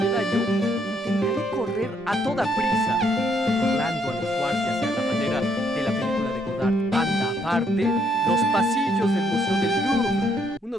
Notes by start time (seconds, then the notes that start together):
0.02 G4 D5
0.17 D4
0.32 A#3
0.47 G3
0.62 A#3 D5
0.77 D4
1.07 G3
1.22 G4 C5
1.37 D5
1.52 G4
1.67 G4
1.82 F3
2.12 A3 G5
2.27 F3
2.42 D4 A5
2.56 C4
2.72 A3
2.86 F3
3.02 A3 F5
3.17 C4
3.47 A3
3.62 C4
3.77 A3
4.07 F3
4.22 F3 F5
4.52 A3
4.67 F3
4.82 D4 D5
4.97 C4
5.12 A3
5.27 F3
5.42 A3 D5
5.57 C4
5.87 A3
6.02 C4 C5
6.17 A3
6.47 F3
6.62 G3
6.92 A#3 G5
7.07 G3
7.22 G4
7.37 D4
7.52 A#3
7.67 G3
7.82 A#3 A5
7.97 D4
8.27 A#3
8.42 D4
8.57 A#3
8.87 G3
9.02 G3 G5
9.32 A#3
9.47 G3
9.62 G4
9.77 D4
9.92 A#3
10.07 G3
10.22 A#3
10.37 D4